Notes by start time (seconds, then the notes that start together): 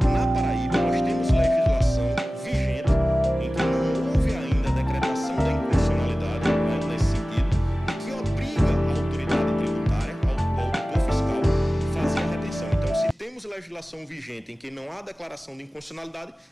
0.00 A#1 F3 G3 C4 G4 D5, kick, closed hi-hat
0.04 D4 G5
0.38 closed hi-hat
0.70 F3 G3 C4, closed hi-hat
0.74 D4 F5, cross-stick
1.10 closed hi-hat
1.24 D#5
1.29 C2 E5, kick
1.44 closed hi-hat
1.66 kick
1.80 A#1 D5, kick, closed hi-hat
2.17 cross-stick, closed hi-hat
2.53 C2, closed hi-hat
2.84 C2 E3 G3 A#3 E4 D5, kick, closed hi-hat
2.89 D4 E5
3.24 C5, closed hi-hat
3.56 E3 G3 A#3, cross-stick, closed hi-hat
3.61 C4
3.95 closed hi-hat
4.15 D2, kick
4.29 closed hi-hat
4.52 kick
4.66 C2 A#5, closed hi-hat
4.87 A5
5.02 C4 A4 G5, cross-stick, closed hi-hat
5.23 F5
5.38 D2 D4 A#4 E5, closed hi-hat
5.59 A#3 G4
5.71 F1 E3 G3 A3 G4, kick, closed hi-hat
5.76 D4
6.09 closed hi-hat
6.42 E3 G3 A3, cross-stick, closed hi-hat
6.47 D4
6.81 closed hi-hat
7.01 G1, kick
7.15 closed hi-hat
7.37 kick
7.52 F1, kick, closed hi-hat
7.88 cross-stick, closed hi-hat
8.24 G1, closed hi-hat
8.56 F1 E3 G3 A3, kick, closed hi-hat
8.62 D4
8.95 closed hi-hat
9.14 closed hi-hat
9.27 E3 G3 A3, closed hi-hat
9.31 D4, cross-stick
9.67 closed hi-hat
9.86 G1, kick
10.01 closed hi-hat
10.23 kick
10.37 F1 A5, cross-stick, closed hi-hat
10.58 G5
10.72 F5, cross-stick, closed hi-hat
10.94 E4 C5 E5, kick
11.08 G1 C4 A4 D5, open hi-hat
11.30 G4
11.41 F1 E3 G3 A3 E4 G4 D5, kick, closed hi-hat, crash
11.47 D4
11.81 closed hi-hat
11.98 E3 G3 A3
12.04 D4
12.15 cross-stick, closed hi-hat
12.53 D5, closed hi-hat
12.72 G1, kick
12.87 E5, closed hi-hat